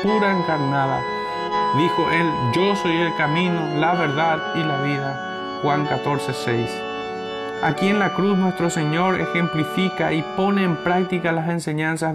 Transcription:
<<
  \new Staff \with { instrumentName = "Pipe organ" } { \time 4/4 \key fis \minor \tempo 4 = 62 <b' gis'' b''>4. <b' gis'' b''>2 <eis' eis''>8 | <fis' cis'' fis''>2 <a' fis'' a''>2 | <fis' d'' fis''>4. <fis' d'' fis''>2 r8 | }
  \new Staff \with { instrumentName = "Pipe organ" } { \clef bass \time 4/4 \key fis \minor << { gis,16 eis16 fis16 eis16 gis16 eis16 gis16 eis16 gis16 eis16 fis16 eis16 gis16 eis16 gis16 eis16 | a,16 fis16 gis16 fis16 cis'16 fis16 cis'16 fis16 a,16 cis'16 d'16 fis16 cis'16 fis16 cis'16 fis16 | d16 fis16 gis16 fis16 a16 fis16 a16 fis16 a16 fis16 gis16 fis16 a16 fis16 a16 fis16 | } \\ { gis,,1 | a,,2 a,,2 | d,16 r2. r8. | } >> }
>>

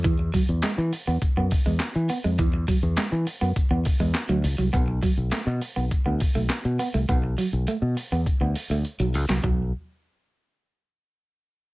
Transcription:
<<
  \new Staff \with { instrumentName = "Clean electric guitar" } { \time 4/4 \key b \dorian \tempo 4 = 102 e16 r16 fis16 r16 gis16 r8 b16 r16 b16 r16 gis16 r8 b16 gis16 | e16 r16 fis16 r16 gis16 r8 b16 r16 b16 r16 gis16 r16 fis16 r16 fis16 | b16 r16 fis16 r16 a16 r8 b16 r16 b16 r16 a16 r8 b16 a16 | b16 r16 fis16 r16 a16 r8 b16 r16 b16 r16 a16 r16 fis16 r16 fis16 |
fis8 r2. r8 | }
  \new Staff \with { instrumentName = "Fingered electric bass" } { \clef bass \time 4/4 \key b \dorian e,8 r16 e,16 r16 e16 r16 e,16 r16 fis,16 r16 e,16 r16 e16 r16 eis,16 | e,8 r16 e,16 r16 e16 r16 fis,16 r16 e,16 r16 e,16 r16 d,16 cis,16 c,16 | b,,8 r16 b,,16 r16 b,16 r16 b,,16 r16 d,16 r16 b,,16 r16 b,16 r16 c,16 | b,,8 r16 b,,16 r16 b,16 r16 e,16 r16 d,16 r16 d,16 r16 b,,16 cis,16 c,16 |
b,,8 r2. r8 | }
  \new DrumStaff \with { instrumentName = "Drums" } \drummode { \time 4/4 <hh bd>8 <hho bd>16 hh16 <hc hh sn>8 hho8 <hh bd>8 <hho bd>8 <hc hh sn>16 hh16 hho8 | <hh bd>8 <hho bd>16 hh16 <hc hh sn>8 hho8 <hh bd>8 <hho bd>8 <hc hh sn>16 hh16 hho8 | <hh bd>8 <hho bd>16 hh16 <hc hh sn>8 hho8 <hh bd>8 <hho bd>8 <hc hh sn>16 hh16 hho8 | <hh bd>8 hho16 hh16 hh8 hho8 <hh bd>8 hho8 hh16 hh16 hho16 sn16 |
<bd tomfh>4 r4 r4 r4 | }
>>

